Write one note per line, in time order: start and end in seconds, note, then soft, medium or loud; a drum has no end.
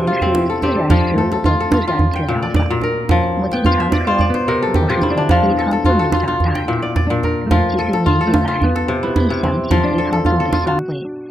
0.00 0.95 C3 medium
0.00 0.22 C4 medium
0.00 0.24 G4 medium
0.00 0.49 A4 medium
0.00 0.56 A#4 medium
0.07 0.90 F4 medium
0.07 djembe slap soft
0.21 0.63 C4 medium
0.21 djembe slap soft
0.21 djembe bass medium
0.35 djembe slap medium
0.49 1.17 A4 medium
0.49 djembe slap soft
0.62 2.43 C4 medium
0.62 2.04 G4 medium
0.62 djembe tone medium
0.90 2.05 F3 medium
0.90 1.45 F4 medium
0.90 djembe slap medium
0.90 djembe bass medium
1.04 djembe slap soft
1.18 1.32 A4 medium
1.18 djembe slap soft
1.32 1.60 A4 medium
1.32 djembe slap medium
1.44 1.73 F4 medium
1.44 djembe bass medium
1.60 2.34 A4 medium
1.72 1.87 F4 medium
1.72 djembe slap medium
1.72 djembe tone medium
1.88 3.39 F4 medium
1.99 djembe slap soft
1.99 djembe bass medium
2.14 3.09 G5 medium
2.14 djembe slap medium
2.27 2.69 A#2 medium
2.27 djembe slap soft
2.43 2.56 D5 medium
2.54 3.67 D5 medium
2.54 djembe slap medium
2.54 djembe bass medium
2.69 3.16 A#2 medium
2.69 djembe slap soft
2.81 4.11 A#4 medium
2.81 djembe tone medium
3.09 4.26 F3 medium
3.09 djembe slap medium
3.09 djembe bass medium
3.24 djembe slap soft
3.37 djembe slap soft
3.52 4.46 G5 medium
3.52 djembe slap soft
3.65 4.07 F4 medium
3.65 4.66 F5 medium
3.65 djembe bass medium
3.80 4.13 E5 medium
3.92 4.20 D5 medium
3.92 djembe slap medium
3.92 djembe tone medium
4.07 4.89 F4 medium
4.07 4.34 C5 medium
4.19 5.31 D5 medium
4.19 djembe slap soft
4.19 djembe bass medium
4.34 5.53 C5 medium
4.34 djembe slap medium
4.47 4.88 C3 medium
4.47 5.65 A#4 medium
4.47 djembe slap soft
4.62 5.58 A4 medium
4.74 6.17 G4 medium
4.74 djembe slap medium
4.74 djembe bass medium
4.89 5.36 C3 medium
4.89 5.30 F4 medium
4.89 djembe slap soft
5.02 5.37 E4 medium
5.02 djembe tone medium
5.17 6.85 D4 medium
5.29 6.46 F3 medium
5.29 5.85 F4 medium
5.29 djembe slap medium
5.29 djembe bass medium
5.44 djembe slap soft
5.57 5.72 A4 medium
5.57 djembe slap soft
5.71 5.99 A4 medium
5.71 djembe slap soft
5.85 6.13 F4 medium
5.85 djembe bass medium
5.99 6.74 A4 medium
6.12 6.27 F4 medium
6.12 djembe slap medium
6.12 djembe tone medium
6.28 7.51 F4 medium
6.40 djembe slap soft
6.40 djembe bass medium
6.55 7.48 G5 medium
6.55 djembe slap medium
6.68 7.09 A#2 medium
6.68 djembe slap soft
6.82 6.96 D5 medium
6.96 8.07 D5 medium
6.96 djembe slap medium
6.96 djembe bass medium
7.10 7.56 A#2 medium
7.10 djembe slap soft
7.23 7.85 A#4 medium
7.23 djembe tone medium
7.51 8.66 F3 medium
7.51 8.06 F4 medium
7.51 djembe slap medium
7.51 djembe bass medium
7.79 7.93 A4 medium
7.93 8.20 A4 medium
7.93 djembe slap soft
8.06 8.34 F4 medium
8.06 djembe bass medium
8.21 8.75 A4 medium
8.34 8.47 F4 medium
8.34 djembe slap medium
8.34 djembe tone medium
8.48 9.09 F4 medium
8.62 djembe bass medium
8.76 9.98 A4 medium
8.76 djembe slap medium
8.88 9.29 C3 medium
8.88 djembe slap soft
9.03 9.16 E4 medium
9.16 9.77 E4 medium
9.16 djembe slap medium
9.16 djembe bass medium
9.30 9.76 C3 medium
9.30 djembe slap soft
9.43 10.79 C4 medium
9.43 djembe slap soft
9.43 djembe tone medium
9.71 10.79 F3 medium
9.71 10.25 F4 medium
9.71 djembe slap medium
9.71 djembe bass medium
9.85 djembe slap soft
9.98 10.12 A4 medium
9.98 djembe slap soft
10.13 10.40 A4 medium
10.13 djembe slap soft
10.25 10.52 F4 medium
10.25 djembe bass medium
10.40 10.79 A4 medium
10.52 10.67 F4 medium
10.52 djembe slap medium
10.52 djembe tone medium
10.67 10.79 F4 medium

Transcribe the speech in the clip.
是自然食物的自然治疗法。母亲常说我是从灰汤粽里长大的。几十年以来，一想起灰汤粽的香味，